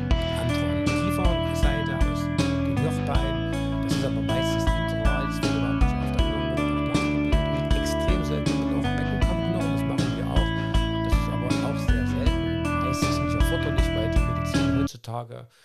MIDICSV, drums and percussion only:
0, 0, Header, 1, 2, 480
1, 0, Start_track
1, 0, Tempo, 759494
1, 70, Time_signature, 4, 2, 24, 8
1, 9401, End_track
2, 0, Start_track
2, 0, Title_t, "Drums"
2, 68, Note_on_c, 9, 49, 105
2, 69, Note_on_c, 9, 36, 122
2, 131, Note_off_c, 9, 49, 0
2, 132, Note_off_c, 9, 36, 0
2, 307, Note_on_c, 9, 42, 56
2, 370, Note_off_c, 9, 42, 0
2, 544, Note_on_c, 9, 42, 73
2, 546, Note_on_c, 9, 38, 112
2, 548, Note_on_c, 9, 54, 61
2, 607, Note_off_c, 9, 42, 0
2, 610, Note_off_c, 9, 38, 0
2, 611, Note_off_c, 9, 54, 0
2, 787, Note_on_c, 9, 42, 53
2, 788, Note_on_c, 9, 36, 93
2, 850, Note_off_c, 9, 42, 0
2, 851, Note_off_c, 9, 36, 0
2, 1026, Note_on_c, 9, 42, 63
2, 1029, Note_on_c, 9, 36, 83
2, 1089, Note_off_c, 9, 42, 0
2, 1092, Note_off_c, 9, 36, 0
2, 1268, Note_on_c, 9, 36, 77
2, 1268, Note_on_c, 9, 42, 56
2, 1331, Note_off_c, 9, 36, 0
2, 1331, Note_off_c, 9, 42, 0
2, 1506, Note_on_c, 9, 54, 65
2, 1507, Note_on_c, 9, 38, 119
2, 1511, Note_on_c, 9, 42, 77
2, 1570, Note_off_c, 9, 54, 0
2, 1571, Note_off_c, 9, 38, 0
2, 1574, Note_off_c, 9, 42, 0
2, 1750, Note_on_c, 9, 42, 42
2, 1813, Note_off_c, 9, 42, 0
2, 1990, Note_on_c, 9, 36, 122
2, 1991, Note_on_c, 9, 42, 68
2, 2054, Note_off_c, 9, 36, 0
2, 2054, Note_off_c, 9, 42, 0
2, 2232, Note_on_c, 9, 42, 56
2, 2295, Note_off_c, 9, 42, 0
2, 2466, Note_on_c, 9, 42, 72
2, 2469, Note_on_c, 9, 38, 112
2, 2471, Note_on_c, 9, 54, 67
2, 2530, Note_off_c, 9, 42, 0
2, 2532, Note_off_c, 9, 38, 0
2, 2534, Note_off_c, 9, 54, 0
2, 2709, Note_on_c, 9, 42, 60
2, 2773, Note_off_c, 9, 42, 0
2, 2952, Note_on_c, 9, 36, 83
2, 2952, Note_on_c, 9, 42, 61
2, 3015, Note_off_c, 9, 36, 0
2, 3016, Note_off_c, 9, 42, 0
2, 3191, Note_on_c, 9, 36, 85
2, 3192, Note_on_c, 9, 42, 57
2, 3254, Note_off_c, 9, 36, 0
2, 3255, Note_off_c, 9, 42, 0
2, 3430, Note_on_c, 9, 54, 68
2, 3431, Note_on_c, 9, 38, 114
2, 3434, Note_on_c, 9, 42, 72
2, 3493, Note_off_c, 9, 54, 0
2, 3494, Note_off_c, 9, 38, 0
2, 3497, Note_off_c, 9, 42, 0
2, 3670, Note_on_c, 9, 42, 41
2, 3672, Note_on_c, 9, 36, 88
2, 3733, Note_off_c, 9, 42, 0
2, 3735, Note_off_c, 9, 36, 0
2, 3908, Note_on_c, 9, 42, 70
2, 3911, Note_on_c, 9, 36, 119
2, 3971, Note_off_c, 9, 42, 0
2, 3974, Note_off_c, 9, 36, 0
2, 4151, Note_on_c, 9, 42, 51
2, 4214, Note_off_c, 9, 42, 0
2, 4386, Note_on_c, 9, 42, 75
2, 4389, Note_on_c, 9, 38, 106
2, 4391, Note_on_c, 9, 54, 67
2, 4450, Note_off_c, 9, 42, 0
2, 4452, Note_off_c, 9, 38, 0
2, 4454, Note_off_c, 9, 54, 0
2, 4629, Note_on_c, 9, 42, 55
2, 4630, Note_on_c, 9, 36, 89
2, 4692, Note_off_c, 9, 42, 0
2, 4693, Note_off_c, 9, 36, 0
2, 4869, Note_on_c, 9, 42, 76
2, 4871, Note_on_c, 9, 36, 82
2, 4933, Note_off_c, 9, 42, 0
2, 4934, Note_off_c, 9, 36, 0
2, 5108, Note_on_c, 9, 36, 81
2, 5108, Note_on_c, 9, 42, 56
2, 5171, Note_off_c, 9, 42, 0
2, 5172, Note_off_c, 9, 36, 0
2, 5348, Note_on_c, 9, 54, 68
2, 5349, Note_on_c, 9, 38, 120
2, 5352, Note_on_c, 9, 42, 77
2, 5411, Note_off_c, 9, 54, 0
2, 5412, Note_off_c, 9, 38, 0
2, 5415, Note_off_c, 9, 42, 0
2, 5590, Note_on_c, 9, 42, 39
2, 5653, Note_off_c, 9, 42, 0
2, 5828, Note_on_c, 9, 42, 67
2, 5829, Note_on_c, 9, 36, 117
2, 5891, Note_off_c, 9, 42, 0
2, 5893, Note_off_c, 9, 36, 0
2, 6072, Note_on_c, 9, 42, 57
2, 6135, Note_off_c, 9, 42, 0
2, 6307, Note_on_c, 9, 42, 73
2, 6310, Note_on_c, 9, 38, 105
2, 6311, Note_on_c, 9, 54, 67
2, 6370, Note_off_c, 9, 42, 0
2, 6373, Note_off_c, 9, 38, 0
2, 6374, Note_off_c, 9, 54, 0
2, 6549, Note_on_c, 9, 42, 58
2, 6550, Note_on_c, 9, 36, 91
2, 6612, Note_off_c, 9, 42, 0
2, 6614, Note_off_c, 9, 36, 0
2, 6789, Note_on_c, 9, 42, 70
2, 6791, Note_on_c, 9, 36, 74
2, 6853, Note_off_c, 9, 42, 0
2, 6854, Note_off_c, 9, 36, 0
2, 7030, Note_on_c, 9, 36, 89
2, 7030, Note_on_c, 9, 42, 49
2, 7093, Note_off_c, 9, 36, 0
2, 7094, Note_off_c, 9, 42, 0
2, 7271, Note_on_c, 9, 54, 71
2, 7272, Note_on_c, 9, 38, 118
2, 7275, Note_on_c, 9, 42, 77
2, 7334, Note_off_c, 9, 54, 0
2, 7335, Note_off_c, 9, 38, 0
2, 7338, Note_off_c, 9, 42, 0
2, 7512, Note_on_c, 9, 36, 88
2, 7513, Note_on_c, 9, 42, 39
2, 7576, Note_off_c, 9, 36, 0
2, 7576, Note_off_c, 9, 42, 0
2, 7750, Note_on_c, 9, 42, 70
2, 7751, Note_on_c, 9, 36, 125
2, 7813, Note_off_c, 9, 42, 0
2, 7814, Note_off_c, 9, 36, 0
2, 7991, Note_on_c, 9, 42, 59
2, 8054, Note_off_c, 9, 42, 0
2, 8225, Note_on_c, 9, 42, 68
2, 8228, Note_on_c, 9, 38, 115
2, 8230, Note_on_c, 9, 54, 70
2, 8288, Note_off_c, 9, 42, 0
2, 8291, Note_off_c, 9, 38, 0
2, 8293, Note_off_c, 9, 54, 0
2, 8471, Note_on_c, 9, 36, 91
2, 8471, Note_on_c, 9, 42, 61
2, 8534, Note_off_c, 9, 36, 0
2, 8534, Note_off_c, 9, 42, 0
2, 8710, Note_on_c, 9, 42, 63
2, 8712, Note_on_c, 9, 36, 83
2, 8773, Note_off_c, 9, 42, 0
2, 8775, Note_off_c, 9, 36, 0
2, 8948, Note_on_c, 9, 42, 57
2, 8950, Note_on_c, 9, 36, 85
2, 9011, Note_off_c, 9, 42, 0
2, 9013, Note_off_c, 9, 36, 0
2, 9191, Note_on_c, 9, 54, 70
2, 9192, Note_on_c, 9, 38, 123
2, 9195, Note_on_c, 9, 42, 68
2, 9254, Note_off_c, 9, 54, 0
2, 9255, Note_off_c, 9, 38, 0
2, 9258, Note_off_c, 9, 42, 0
2, 9401, End_track
0, 0, End_of_file